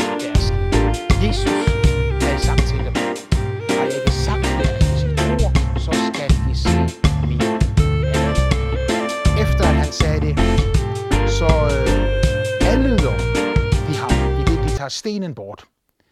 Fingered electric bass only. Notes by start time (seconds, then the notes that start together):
0.36 F1
0.74 A1
1.11 G1
1.85 C2
2.43 A#1
4.08 C2
4.82 D2
5.40 C2
6.30 C2
6.68 E2
7.05 D2
7.78 D2
8.37 C2
9.26 D2
9.49 C2
9.65 D2
10.01 D2
10.39 F1
11.13 G1
11.50 A#1
11.88 G1
12.62 A1
12.99 A#1
14.11 C2
14.47 A1